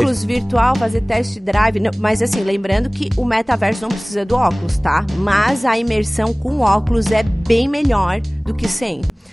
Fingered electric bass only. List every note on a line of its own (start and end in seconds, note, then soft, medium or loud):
0.00 0.12 G2 medium
0.16 0.33 G2 loud
0.36 1.11 G2 loud
1.14 1.32 G2 medium
1.54 2.10 G2 medium
2.14 2.30 G2 loud
2.72 3.28 G2 medium
3.51 3.69 G2 loud
4.30 4.48 G2 medium
4.50 4.67 G2 loud
4.69 5.25 D2 medium
5.29 5.46 D2 loud
5.87 6.44 D2 medium
6.48 6.64 D2 loud
6.67 7.42 D2 loud
7.46 7.64 D2 medium
7.85 8.41 D2 medium
8.46 8.62 D2 medium
9.04 9.10 D2 medium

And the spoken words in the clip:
óculos virtual, fazer test drive. Mas assim, lembrando que o metaverso não precisa do óculos, tá? Mas a imersão com óculos é bem melhor do que sem.